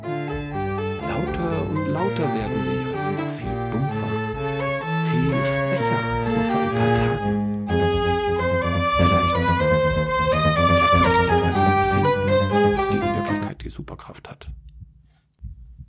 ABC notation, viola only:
X:1
M:4/4
L:1/8
Q:1/4=125
K:Dm
V:1 name="Viola"
F A G A F G A c | B G A2 G E G2 | A2 A ^c A2 c2 | B2 A G ^G2 z2 |
[K:Fdor] A3 c d3 =B | c2 c e d2 B A | G2 =B c A G F E |]